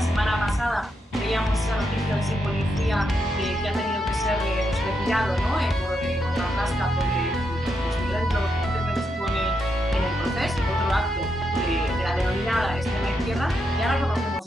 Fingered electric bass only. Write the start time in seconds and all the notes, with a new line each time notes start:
Already playing: E1
0.15 G1
1.13 A1
1.79 G1
3.09 E1
3.42 E1
4.07 A1
4.72 G1
5.05 E1
5.37 E1
6.03 E1
6.35 A1
6.68 E1
7.01 B1
7.32 E1
7.64 A1
7.97 E1
8.31 E1
8.62 E1
9.28 A1
9.92 G1
10.25 E1
10.57 E1
11.21 E1
11.55 A1
11.86 E1
12.20 B1
12.51 E1
12.84 A1
13.16 E1
13.50 E1
13.83 E1